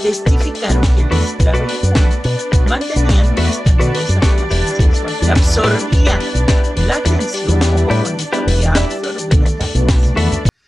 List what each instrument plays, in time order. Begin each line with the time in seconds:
Already playing: string section A3 A4, soft synth lead G4
0.12 muted clean electric guitar stroke, closed hi-hat, shaker
0.26 fingered electric bass B1, analog polysynth A3 B3 D4 F#4 B4, string section D4 D5, soft synth lead A4, muted clean electric guitar stroke, kick, closed hi-hat, shaker
0.41 muted clean electric guitar stroke, closed hi-hat, shaker
0.54 muted clean electric guitar stroke, open hi-hat
0.69 fingered electric bass B1, analog polysynth A3 B3 D4 F#4 B4, closed hi-hat, shaker
0.83 kick, snare, closed hi-hat, shaker
0.98 closed hi-hat, shaker
1.11 fingered electric bass E2, analog polysynth A3 B3 D4 F#4 B4, clean electric guitar F#4 A4 B4 D5, soft synth lead A4, open hi-hat
1.27 closed hi-hat, shaker
1.39 fingered electric bass B1, soft synth lead B4, kick, closed hi-hat, shaker
1.54 fingered electric bass B2, analog polysynth A3 B3 D4 F#4 B4, clean electric guitar F#4 A4 B4 D5, closed hi-hat, shaker
1.69 open hi-hat
1.83 fingered electric bass F#2, closed hi-hat, shaker
1.95 analog polysynth A3 B3 D4 F#4 B4, clean electric guitar F#4 A4 B4 D5, kick, snare, closed hi-hat, shaker
2.11 closed hi-hat, shaker
2.24 fingered electric bass B2, soft synth lead B4, open hi-hat
2.39 muted clean electric guitar stroke, closed hi-hat, shaker
2.52 fingered electric bass B1, analog polysynth A3 B3 D4 F#4 B4, muted clean electric guitar stroke, kick, closed hi-hat, shaker
2.66 muted clean electric guitar stroke, closed hi-hat, shaker
2.80 soft synth lead D5, muted clean electric guitar stroke, open hi-hat
2.95 fingered electric bass B1, analog polysynth A3 B3 D4 F#4 B4, closed hi-hat, shaker
3.09 soft synth lead D5, kick, snare, closed hi-hat, shaker
3.23 closed hi-hat, shaker
3.37 fingered electric bass E2, analog polysynth A3 B3 D4 F#4 B4, clean electric guitar F#4 A4 B4 E5, open hi-hat
3.52 closed hi-hat, shaker
3.66 fingered electric bass B1, kick, closed hi-hat, shaker
3.79 fingered electric bass B2, analog polysynth A3 B3 D4 F#4 B4, clean electric guitar F#4 A4 B4 D5, closed hi-hat, shaker
3.95 soft synth lead B4, open hi-hat
4.09 fingered electric bass F#2, closed hi-hat, shaker
4.22 analog polysynth A3 B3 D4 F#4 B4, clean electric guitar F#4 A4 B4 D5, soft synth lead G4, kick, snare, closed hi-hat, shaker
4.38 closed hi-hat, shaker
4.50 fingered electric bass E1, clean electric guitar E4 G4 B4 D5, open hi-hat
4.67 closed hi-hat, shaker
4.79 fingered electric bass E2, analog polysynth G3 B3 D4 E4 B4, soft synth lead A4, kick, closed hi-hat, shaker
4.93 muted clean electric guitar stroke, closed hi-hat, shaker
5.07 muted clean electric guitar stroke, open hi-hat
5.22 fingered electric bass E2, analog polysynth G3 B3 D4 E4 B4, closed hi-hat, shaker
5.35 kick, snare, closed hi-hat, shaker
5.50 closed hi-hat, shaker
5.63 fingered electric bass A2, analog polysynth G3 B3 D4 E4 B4, clean electric guitar E4 G4 B4 D5, soft synth lead A4, open hi-hat
5.79 closed hi-hat, shaker
5.92 fingered electric bass E2, soft synth lead B4, kick, closed hi-hat, shaker
6.06 fingered electric bass E1, analog polysynth G3 B3 D4 E4 B4, clean electric guitar E4 G4 B4 D5, closed hi-hat, shaker
6.20 open hi-hat
6.35 fingered electric bass B1, closed hi-hat, shaker
6.48 analog polysynth G3 B3 D4 E4 B4, clean electric guitar E4 G4 B4 D5, kick, snare, closed hi-hat, shaker
6.64 closed hi-hat, shaker
6.77 fingered electric bass E1, soft synth lead B4, open hi-hat
6.91 muted clean electric guitar stroke, closed hi-hat, shaker
7.05 fingered electric bass E2, analog polysynth G3 B3 D4 E4 B4, muted clean electric guitar stroke, closed hi-hat, shaker
7.19 muted clean electric guitar stroke, closed hi-hat, shaker
7.33 soft synth lead G4, muted clean electric guitar stroke, open hi-hat
7.48 fingered electric bass E2, analog polysynth G3 B3 D4 E4 B4, closed hi-hat, shaker
7.61 soft synth lead G4, snare, closed hi-hat, shaker
7.77 closed hi-hat, shaker
7.90 fingered electric bass A2, analog polysynth G3 B3 D4 E4 B4, clean electric guitar E4 G4 B4 D5, open hi-hat
8.05 closed hi-hat, shaker
8.19 closed hi-hat, shaker
8.32 analog polysynth G3 B3 D4 E4 B4, clean electric guitar E4 G4 B4 D5, closed hi-hat, shaker
8.47 fingered electric bass E1, soft synth lead B4, open hi-hat
8.61 closed hi-hat, shaker
8.75 analog polysynth G3 B3 D4 E4 D5, clean electric guitar E4 G4 B4 E5, soft synth lead G4, snare, closed hi-hat, shaker
8.90 closed hi-hat, shaker
9.04 open hi-hat
9.17 muted clean electric guitar stroke, closed hi-hat, shaker
9.31 fingered electric bass B1, analog polysynth A3 B3 D4 F#4 B4, string section D4 D5, soft synth lead A4, muted clean electric guitar stroke, kick, closed hi-hat, muted conga, shaker
9.45 muted clean electric guitar stroke, closed hi-hat, shaker
9.60 muted clean electric guitar stroke, open hi-hat, muted conga, low conga
9.75 fingered electric bass B1, analog polysynth A3 B3 D4 F#4 B4, closed hi-hat, high conga, shaker
9.89 kick, snare, closed hi-hat, shaker
10.03 closed hi-hat, muted conga, high conga, shaker
10.16 fingered electric bass E2, analog polysynth A3 B3 D4 F#4 B4, clean electric guitar F#4 A4 B4 E5, soft synth lead A4, open hi-hat
10.31 closed hi-hat, muted conga, low conga, shaker
10.45 fingered electric bass B1, soft synth lead B4, kick